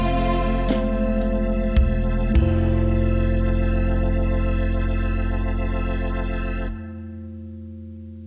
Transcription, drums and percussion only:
0.18 closed hi-hat
0.69 snare, closed hi-hat
1.21 closed hi-hat
1.77 kick, closed hi-hat
2.35 kick, crash

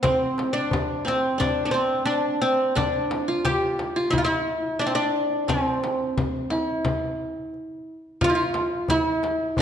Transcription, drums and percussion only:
0.04 darbuka dum, frame drum
0.38 darbuka tek, frame drum
0.71 darbuka dum, frame drum
0.89 darbuka ka
1.06 darbuka tek, frame drum
1.40 darbuka dum, frame drum
1.92 darbuka ka
2.09 darbuka ka
2.26 darbuka ka
2.77 darbuka dum, frame drum
3.11 darbuka tek, frame drum
3.45 frame drum, darbuka dum
3.62 darbuka ka
3.79 darbuka tek, frame drum
4.13 darbuka dum, frame drum
4.81 darbuka ka
5.49 frame drum, darbuka dum
5.84 darbuka tek, frame drum
6.17 darbuka dum, frame drum
6.36 darbuka ka
6.50 darbuka tek, frame drum
6.85 frame drum, darbuka dum
7.54 darbuka ka
8.21 frame drum, darbuka dum
8.54 darbuka tek, frame drum
8.88 darbuka dum, frame drum
9.06 darbuka ka
9.23 darbuka tek, frame drum
9.57 darbuka dum, frame drum

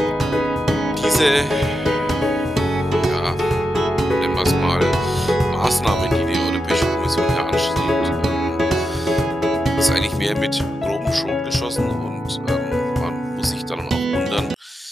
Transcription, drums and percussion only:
0.20 cajon bass, cajon slap
0.32 cajon bass
0.44 cajon slap
0.56 cajon bass
0.68 cajon bass
0.91 cajon slap
1.15 cajon bass, cajon slap
1.39 cajon bass
1.62 cajon bass
1.74 cajon slap
1.86 cajon bass
2.09 cajon bass, cajon slap
2.21 cajon bass
2.33 cajon slap
2.45 cajon bass
2.57 cajon bass
2.81 cajon slap
3.03 cajon bass, cajon slap
3.27 cajon bass
3.51 cajon bass
3.75 cajon bass
3.98 cajon bass, cajon slap
4.10 cajon bass
4.22 cajon slap
4.34 cajon bass
4.46 cajon bass
4.70 cajon slap
4.93 cajon bass, cajon slap
5.17 cajon bass
5.40 cajon bass
5.64 cajon bass
5.87 cajon bass, cajon slap
6.00 cajon bass
6.11 cajon bass
6.23 cajon bass
6.34 cajon slap
6.58 cajon slap
6.82 cajon bass, cajon slap
7.05 cajon bass
7.29 cajon bass
7.52 cajon bass
7.76 cajon bass, cajon slap
7.88 cajon bass
8.00 cajon slap
8.12 cajon bass
8.24 cajon bass
8.47 cajon slap
8.71 cajon bass, cajon slap
8.95 cajon bass
9.18 cajon bass, cajon slap
9.30 cajon slap
9.42 cajon slap
9.54 cajon slap
9.66 cajon bass, cajon slap
9.77 cajon bass
9.89 cajon bass
10.01 cajon bass
10.13 cajon bass
10.37 cajon bass, cajon slap
10.60 cajon bass, cajon slap
10.83 cajon bass, cajon slap
11.07 cajon bass
11.19 cajon slap
11.31 cajon slap
11.54 cajon bass, cajon slap
11.78 cajon bass
11.90 cajon bass
12.01 cajon slap
12.25 cajon bass, cajon slap
12.48 cajon bass, cajon slap
12.72 cajon bass, cajon slap
12.96 cajon bass
13.08 cajon slap
13.20 cajon slap
13.43 cajon bass, cajon slap
13.67 cajon slap
13.79 cajon bass
13.91 cajon bass
14.15 cajon bass, cajon slap
14.38 cajon bass, cajon slap

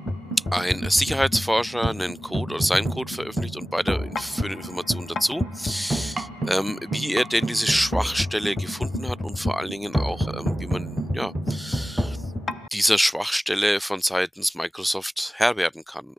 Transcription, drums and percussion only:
0.06 taiko low-mid, taiko high
0.19 taiko high
0.31 taiko high
0.46 taiko low-mid
0.57 taiko high
0.70 taiko low-mid, taiko high
0.82 taiko low-mid, taiko high
0.95 taiko low-mid, taiko high
1.07 taiko low-mid, taiko high
1.20 taiko low-mid, taiko high
1.33 taiko low-mid, taiko high
1.46 taiko high
1.58 taiko high
1.70 taiko high
1.83 taiko low-mid, taiko mid, taiko high
2.09 taiko high
2.22 taiko high
2.34 taiko low-mid, taiko mid, taiko high
2.47 taiko high
2.60 taiko low-mid, taiko mid, taiko high
2.73 taiko low-mid, taiko mid, taiko high
2.86 taiko low-mid, taiko mid, taiko high
2.99 taiko high
3.11 taiko high
3.23 taiko high
3.37 taiko low-mid, taiko mid, taiko high
3.62 taiko high
3.76 taiko high
3.88 taiko, taiko low-mid, taiko high
4.01 taiko high
4.13 taiko rim, taiko high
4.25 taiko high
4.38 taiko low-mid, taiko high
4.64 taiko high
4.77 taiko high
4.90 taiko low-mid, taiko high
5.04 taiko high
5.16 taiko rim, taiko high
5.28 taiko high
5.40 taiko low-mid, taiko high
5.53 taiko high
5.66 taiko low-mid, taiko high
5.79 taiko high
5.90 taiko, taiko mid, taiko high
6.04 taiko high
6.17 taiko rim, taiko high
6.30 taiko high
6.42 taiko mid, taiko high
6.68 taiko high
6.81 taiko high
6.92 taiko mid, taiko high
7.05 taiko high
7.17 taiko rim, taiko high
7.30 taiko high
7.43 taiko mid, taiko high
7.55 taiko high
7.68 taiko, taiko mid, taiko high
7.81 taiko high
7.92 taiko, taiko high
8.06 taiko high
8.19 taiko low-mid, taiko high
8.32 taiko high
8.44 taiko high
8.57 taiko low-mid
8.68 taiko high
8.82 taiko low-mid
8.94 taiko low-mid, taiko high
9.07 taiko low-mid, taiko high
9.20 taiko low-mid, taiko high
9.32 taiko low-mid, taiko high
9.45 taiko low-mid, taiko high
9.58 taiko high
9.69 taiko high
9.84 taiko high
9.95 taiko, taiko low-mid, taiko mid, taiko high
10.08 taiko high
10.21 taiko low-mid, taiko mid, taiko high
10.34 taiko high
10.46 taiko, taiko low-mid, taiko mid, taiko high
10.59 taiko high
10.71 taiko low-mid, taiko mid, taiko high
10.86 taiko high
10.96 taiko low-mid, taiko mid, taiko high
11.10 taiko low-mid, taiko mid, taiko high
11.22 taiko high
11.35 taiko low-mid, taiko mid, taiko high
11.47 taiko low-mid, taiko mid, taiko high
11.60 taiko high
11.72 taiko, taiko low-mid, taiko mid, taiko high
11.86 taiko high
11.98 taiko, taiko low-mid, taiko high
12.24 taiko low-mid
12.36 taiko low-mid, taiko high
12.48 taiko rim, taiko high

